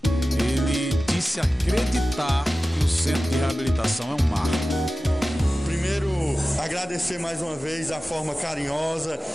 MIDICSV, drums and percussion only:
0, 0, Header, 1, 2, 480
1, 0, Start_track
1, 0, Tempo, 344828
1, 70, Time_signature, 4, 2, 24, 8
1, 11498, End_track
2, 0, Start_track
2, 0, Title_t, "Drums"
2, 61, Note_on_c, 9, 51, 90
2, 69, Note_on_c, 9, 36, 115
2, 70, Note_on_c, 9, 42, 81
2, 70, Note_on_c, 9, 54, 48
2, 200, Note_off_c, 9, 51, 0
2, 209, Note_off_c, 9, 36, 0
2, 209, Note_off_c, 9, 42, 0
2, 209, Note_off_c, 9, 54, 0
2, 308, Note_on_c, 9, 51, 70
2, 310, Note_on_c, 9, 42, 96
2, 310, Note_on_c, 9, 54, 27
2, 432, Note_off_c, 9, 54, 0
2, 432, Note_on_c, 9, 54, 62
2, 447, Note_off_c, 9, 51, 0
2, 449, Note_off_c, 9, 42, 0
2, 548, Note_on_c, 9, 51, 85
2, 550, Note_off_c, 9, 54, 0
2, 550, Note_on_c, 9, 38, 114
2, 550, Note_on_c, 9, 42, 85
2, 550, Note_on_c, 9, 54, 48
2, 554, Note_off_c, 9, 38, 0
2, 554, Note_on_c, 9, 38, 105
2, 671, Note_off_c, 9, 51, 0
2, 671, Note_on_c, 9, 51, 45
2, 674, Note_off_c, 9, 54, 0
2, 674, Note_on_c, 9, 40, 57
2, 674, Note_on_c, 9, 54, 59
2, 689, Note_off_c, 9, 42, 0
2, 693, Note_off_c, 9, 38, 0
2, 786, Note_off_c, 9, 51, 0
2, 786, Note_on_c, 9, 51, 69
2, 789, Note_off_c, 9, 54, 0
2, 789, Note_on_c, 9, 42, 99
2, 789, Note_on_c, 9, 54, 30
2, 813, Note_off_c, 9, 40, 0
2, 918, Note_on_c, 9, 38, 48
2, 926, Note_off_c, 9, 51, 0
2, 929, Note_off_c, 9, 42, 0
2, 929, Note_off_c, 9, 54, 0
2, 1027, Note_on_c, 9, 42, 86
2, 1027, Note_on_c, 9, 54, 52
2, 1045, Note_on_c, 9, 51, 95
2, 1057, Note_off_c, 9, 38, 0
2, 1152, Note_off_c, 9, 54, 0
2, 1152, Note_on_c, 9, 54, 27
2, 1167, Note_off_c, 9, 42, 0
2, 1184, Note_off_c, 9, 51, 0
2, 1264, Note_on_c, 9, 51, 76
2, 1270, Note_on_c, 9, 36, 103
2, 1270, Note_on_c, 9, 42, 99
2, 1291, Note_off_c, 9, 54, 0
2, 1394, Note_off_c, 9, 51, 0
2, 1394, Note_on_c, 9, 51, 44
2, 1409, Note_off_c, 9, 36, 0
2, 1409, Note_off_c, 9, 42, 0
2, 1508, Note_on_c, 9, 38, 117
2, 1508, Note_on_c, 9, 42, 83
2, 1508, Note_on_c, 9, 54, 51
2, 1509, Note_off_c, 9, 51, 0
2, 1509, Note_on_c, 9, 51, 82
2, 1513, Note_off_c, 9, 38, 0
2, 1513, Note_on_c, 9, 38, 127
2, 1625, Note_off_c, 9, 51, 0
2, 1625, Note_on_c, 9, 51, 43
2, 1648, Note_off_c, 9, 42, 0
2, 1648, Note_off_c, 9, 54, 0
2, 1652, Note_off_c, 9, 38, 0
2, 1743, Note_off_c, 9, 51, 0
2, 1743, Note_on_c, 9, 51, 77
2, 1749, Note_on_c, 9, 42, 100
2, 1749, Note_on_c, 9, 54, 28
2, 1872, Note_on_c, 9, 40, 39
2, 1882, Note_off_c, 9, 51, 0
2, 1888, Note_off_c, 9, 42, 0
2, 1888, Note_off_c, 9, 54, 0
2, 1987, Note_on_c, 9, 42, 81
2, 1987, Note_on_c, 9, 54, 45
2, 1989, Note_on_c, 9, 36, 121
2, 1994, Note_on_c, 9, 51, 88
2, 2011, Note_off_c, 9, 40, 0
2, 2112, Note_off_c, 9, 51, 0
2, 2112, Note_on_c, 9, 51, 42
2, 2126, Note_off_c, 9, 42, 0
2, 2126, Note_off_c, 9, 54, 0
2, 2128, Note_off_c, 9, 36, 0
2, 2227, Note_off_c, 9, 51, 0
2, 2227, Note_on_c, 9, 51, 64
2, 2228, Note_on_c, 9, 42, 93
2, 2228, Note_on_c, 9, 54, 26
2, 2229, Note_on_c, 9, 36, 65
2, 2351, Note_off_c, 9, 54, 0
2, 2351, Note_on_c, 9, 54, 60
2, 2352, Note_off_c, 9, 51, 0
2, 2352, Note_on_c, 9, 51, 44
2, 2368, Note_off_c, 9, 36, 0
2, 2368, Note_off_c, 9, 42, 0
2, 2467, Note_off_c, 9, 51, 0
2, 2467, Note_on_c, 9, 51, 83
2, 2469, Note_on_c, 9, 38, 113
2, 2470, Note_off_c, 9, 38, 0
2, 2470, Note_off_c, 9, 54, 0
2, 2470, Note_on_c, 9, 38, 119
2, 2470, Note_on_c, 9, 42, 80
2, 2470, Note_on_c, 9, 54, 48
2, 2592, Note_off_c, 9, 54, 0
2, 2592, Note_on_c, 9, 54, 57
2, 2606, Note_off_c, 9, 51, 0
2, 2609, Note_off_c, 9, 38, 0
2, 2609, Note_off_c, 9, 42, 0
2, 2703, Note_on_c, 9, 51, 69
2, 2708, Note_off_c, 9, 54, 0
2, 2708, Note_on_c, 9, 46, 79
2, 2708, Note_on_c, 9, 54, 28
2, 2843, Note_off_c, 9, 51, 0
2, 2847, Note_off_c, 9, 46, 0
2, 2847, Note_off_c, 9, 54, 0
2, 2948, Note_on_c, 9, 42, 80
2, 2948, Note_on_c, 9, 54, 48
2, 2949, Note_on_c, 9, 51, 89
2, 3073, Note_off_c, 9, 54, 0
2, 3073, Note_on_c, 9, 54, 26
2, 3080, Note_off_c, 9, 51, 0
2, 3080, Note_on_c, 9, 51, 47
2, 3087, Note_off_c, 9, 42, 0
2, 3180, Note_off_c, 9, 51, 0
2, 3180, Note_on_c, 9, 51, 73
2, 3188, Note_on_c, 9, 42, 96
2, 3189, Note_on_c, 9, 36, 112
2, 3212, Note_off_c, 9, 54, 0
2, 3319, Note_off_c, 9, 51, 0
2, 3327, Note_off_c, 9, 42, 0
2, 3328, Note_off_c, 9, 36, 0
2, 3423, Note_on_c, 9, 38, 109
2, 3429, Note_off_c, 9, 38, 0
2, 3429, Note_on_c, 9, 38, 118
2, 3429, Note_on_c, 9, 42, 82
2, 3429, Note_on_c, 9, 54, 48
2, 3432, Note_on_c, 9, 46, 86
2, 3568, Note_off_c, 9, 38, 0
2, 3568, Note_off_c, 9, 42, 0
2, 3568, Note_off_c, 9, 54, 0
2, 3571, Note_off_c, 9, 46, 0
2, 3658, Note_on_c, 9, 51, 71
2, 3669, Note_on_c, 9, 40, 58
2, 3669, Note_on_c, 9, 42, 95
2, 3669, Note_on_c, 9, 54, 28
2, 3671, Note_on_c, 9, 38, 41
2, 3789, Note_off_c, 9, 38, 0
2, 3789, Note_on_c, 9, 38, 49
2, 3797, Note_off_c, 9, 51, 0
2, 3808, Note_off_c, 9, 40, 0
2, 3808, Note_off_c, 9, 42, 0
2, 3808, Note_off_c, 9, 54, 0
2, 3909, Note_on_c, 9, 36, 127
2, 3909, Note_on_c, 9, 42, 77
2, 3909, Note_on_c, 9, 54, 49
2, 3915, Note_on_c, 9, 51, 81
2, 3928, Note_off_c, 9, 38, 0
2, 4048, Note_off_c, 9, 36, 0
2, 4048, Note_off_c, 9, 42, 0
2, 4048, Note_off_c, 9, 54, 0
2, 4054, Note_off_c, 9, 51, 0
2, 4149, Note_on_c, 9, 42, 91
2, 4149, Note_on_c, 9, 54, 27
2, 4156, Note_on_c, 9, 51, 70
2, 4272, Note_off_c, 9, 54, 0
2, 4272, Note_on_c, 9, 54, 59
2, 4288, Note_off_c, 9, 42, 0
2, 4295, Note_off_c, 9, 51, 0
2, 4375, Note_on_c, 9, 38, 107
2, 4388, Note_off_c, 9, 38, 0
2, 4388, Note_off_c, 9, 54, 0
2, 4388, Note_on_c, 9, 38, 122
2, 4388, Note_on_c, 9, 42, 78
2, 4388, Note_on_c, 9, 51, 87
2, 4388, Note_on_c, 9, 54, 45
2, 4511, Note_off_c, 9, 54, 0
2, 4511, Note_on_c, 9, 40, 56
2, 4511, Note_on_c, 9, 54, 56
2, 4521, Note_off_c, 9, 51, 0
2, 4521, Note_on_c, 9, 51, 47
2, 4527, Note_off_c, 9, 38, 0
2, 4527, Note_off_c, 9, 42, 0
2, 4625, Note_off_c, 9, 51, 0
2, 4625, Note_on_c, 9, 51, 76
2, 4627, Note_on_c, 9, 38, 95
2, 4628, Note_off_c, 9, 54, 0
2, 4628, Note_on_c, 9, 42, 94
2, 4628, Note_on_c, 9, 54, 26
2, 4650, Note_off_c, 9, 40, 0
2, 4745, Note_off_c, 9, 38, 0
2, 4745, Note_on_c, 9, 38, 49
2, 4764, Note_off_c, 9, 51, 0
2, 4768, Note_off_c, 9, 42, 0
2, 4768, Note_off_c, 9, 54, 0
2, 4868, Note_on_c, 9, 42, 80
2, 4868, Note_on_c, 9, 54, 49
2, 4875, Note_on_c, 9, 51, 81
2, 4884, Note_off_c, 9, 38, 0
2, 4993, Note_off_c, 9, 54, 0
2, 4993, Note_on_c, 9, 54, 26
2, 5007, Note_off_c, 9, 42, 0
2, 5015, Note_off_c, 9, 51, 0
2, 5107, Note_on_c, 9, 42, 91
2, 5107, Note_on_c, 9, 51, 64
2, 5109, Note_on_c, 9, 36, 111
2, 5132, Note_off_c, 9, 54, 0
2, 5224, Note_off_c, 9, 51, 0
2, 5224, Note_on_c, 9, 51, 49
2, 5246, Note_off_c, 9, 42, 0
2, 5248, Note_off_c, 9, 36, 0
2, 5348, Note_on_c, 9, 38, 125
2, 5348, Note_on_c, 9, 42, 78
2, 5348, Note_on_c, 9, 54, 47
2, 5349, Note_off_c, 9, 38, 0
2, 5349, Note_on_c, 9, 38, 119
2, 5351, Note_off_c, 9, 51, 0
2, 5351, Note_on_c, 9, 51, 97
2, 5468, Note_off_c, 9, 51, 0
2, 5468, Note_on_c, 9, 51, 40
2, 5487, Note_off_c, 9, 42, 0
2, 5487, Note_off_c, 9, 54, 0
2, 5488, Note_off_c, 9, 38, 0
2, 5590, Note_off_c, 9, 51, 0
2, 5590, Note_on_c, 9, 42, 98
2, 5590, Note_on_c, 9, 51, 74
2, 5590, Note_on_c, 9, 54, 28
2, 5714, Note_on_c, 9, 40, 37
2, 5729, Note_off_c, 9, 42, 0
2, 5729, Note_off_c, 9, 51, 0
2, 5729, Note_off_c, 9, 54, 0
2, 5821, Note_on_c, 9, 51, 96
2, 5829, Note_on_c, 9, 36, 127
2, 5829, Note_on_c, 9, 42, 74
2, 5829, Note_on_c, 9, 54, 48
2, 5853, Note_off_c, 9, 40, 0
2, 5942, Note_off_c, 9, 51, 0
2, 5942, Note_on_c, 9, 51, 45
2, 5968, Note_off_c, 9, 36, 0
2, 5968, Note_off_c, 9, 42, 0
2, 5968, Note_off_c, 9, 54, 0
2, 6069, Note_on_c, 9, 36, 61
2, 6070, Note_on_c, 9, 42, 85
2, 6070, Note_on_c, 9, 54, 26
2, 6076, Note_off_c, 9, 51, 0
2, 6076, Note_on_c, 9, 51, 75
2, 6191, Note_off_c, 9, 54, 0
2, 6191, Note_on_c, 9, 54, 62
2, 6195, Note_off_c, 9, 51, 0
2, 6195, Note_on_c, 9, 51, 41
2, 6208, Note_off_c, 9, 36, 0
2, 6209, Note_off_c, 9, 42, 0
2, 6308, Note_off_c, 9, 54, 0
2, 6308, Note_on_c, 9, 38, 125
2, 6308, Note_on_c, 9, 42, 74
2, 6308, Note_on_c, 9, 54, 47
2, 6309, Note_off_c, 9, 51, 0
2, 6309, Note_on_c, 9, 51, 82
2, 6314, Note_off_c, 9, 38, 0
2, 6314, Note_on_c, 9, 38, 115
2, 6431, Note_off_c, 9, 54, 0
2, 6431, Note_on_c, 9, 40, 55
2, 6431, Note_on_c, 9, 54, 59
2, 6447, Note_off_c, 9, 42, 0
2, 6448, Note_off_c, 9, 51, 0
2, 6453, Note_off_c, 9, 38, 0
2, 6540, Note_on_c, 9, 51, 63
2, 6549, Note_off_c, 9, 54, 0
2, 6549, Note_on_c, 9, 46, 83
2, 6549, Note_on_c, 9, 54, 28
2, 6570, Note_off_c, 9, 40, 0
2, 6679, Note_off_c, 9, 51, 0
2, 6688, Note_off_c, 9, 46, 0
2, 6688, Note_off_c, 9, 54, 0
2, 6789, Note_on_c, 9, 42, 81
2, 6789, Note_on_c, 9, 51, 83
2, 6789, Note_on_c, 9, 54, 48
2, 6913, Note_off_c, 9, 54, 0
2, 6913, Note_on_c, 9, 54, 27
2, 6915, Note_off_c, 9, 51, 0
2, 6915, Note_on_c, 9, 51, 41
2, 6928, Note_off_c, 9, 42, 0
2, 7027, Note_on_c, 9, 42, 86
2, 7029, Note_on_c, 9, 36, 111
2, 7039, Note_off_c, 9, 51, 0
2, 7039, Note_on_c, 9, 51, 73
2, 7053, Note_off_c, 9, 54, 0
2, 7166, Note_off_c, 9, 42, 0
2, 7169, Note_off_c, 9, 36, 0
2, 7178, Note_off_c, 9, 51, 0
2, 7262, Note_on_c, 9, 51, 83
2, 7267, Note_on_c, 9, 38, 127
2, 7267, Note_on_c, 9, 42, 75
2, 7267, Note_on_c, 9, 54, 47
2, 7272, Note_off_c, 9, 38, 0
2, 7272, Note_on_c, 9, 38, 114
2, 7401, Note_off_c, 9, 51, 0
2, 7407, Note_off_c, 9, 42, 0
2, 7407, Note_off_c, 9, 54, 0
2, 7411, Note_off_c, 9, 38, 0
2, 7508, Note_on_c, 9, 49, 92
2, 7510, Note_on_c, 9, 36, 116
2, 7647, Note_off_c, 9, 49, 0
2, 7649, Note_off_c, 9, 36, 0
2, 11498, End_track
0, 0, End_of_file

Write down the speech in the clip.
ele disse acreditar que o centro de reabilitação é um marco. Bom, primeiro agradecer mais uma vez a forma carinhosa